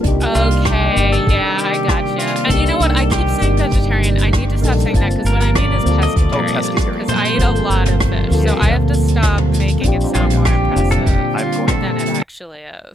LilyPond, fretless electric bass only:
\new Staff \with { instrumentName = "Fretless electric bass" } { \clef bass \time 4/4 \key g \minor \tempo 4 = 98 c,8 c,4 g,,8 g,,8 r4. | c,8 c,4 g,,8 g,,4. bes,,8 | g,,8 g,,4 d,8 d,8 r4. | g,,8 g,,4 d,8 d,2 |
bes,,8 bes,,4 f,,8 f,,8 r4. | }